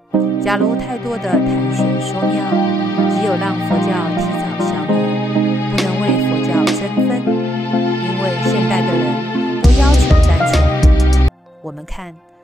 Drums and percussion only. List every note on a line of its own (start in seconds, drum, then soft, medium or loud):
5.78 snare loud
6.67 snare loud
9.64 kick loud
9.64 closed hi-hat medium
9.94 closed hi-hat medium
10.11 kick loud
10.23 closed hi-hat medium
10.53 snare loud
10.53 closed hi-hat medium
10.83 kick loud
10.83 closed hi-hat medium
11.00 closed hi-hat medium
11.13 closed hi-hat medium